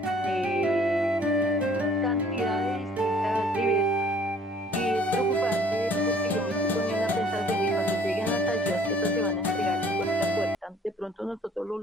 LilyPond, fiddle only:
\new Staff \with { instrumentName = "Fiddle" } { \time 6/8 \key e \minor \tempo 4. = 102 r2. | r2. | r2. | r2. |
fis''8 fis''4 e''4. | d''4 c''8 d''4 e''8 | fis''8 fis''8 g''8 e''4. | d''8 d''8 e''8 d''4 r8 |
fis''4 g''8 e''4. | }